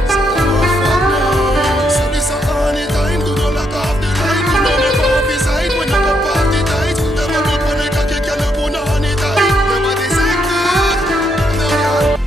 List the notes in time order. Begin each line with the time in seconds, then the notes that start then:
Already playing: D2 G2 D3 B4
0.09 G4
0.35 G2 E4
0.62 F4
0.90 G4
1.02 D3
1.55 D4
1.63 D3
2.25 D2
2.87 G2
3.50 D3
3.88 G2
4.19 F4
4.24 E4
4.40 F4
4.49 D3
4.54 G4
4.65 B4
4.77 C5
4.89 B4
5.03 C5
5.11 D3
5.69 B4
5.73 D2
5.93 G4
6.34 G2 E4
6.97 D3
7.28 D4
7.57 D3
8.19 D2
8.82 G2
9.37 G4
9.46 D3
10.08 D3 E4
10.30 F4
10.65 D2 G4
11.02 F4
11.09 E4
11.31 G2
11.71 D4
11.93 D3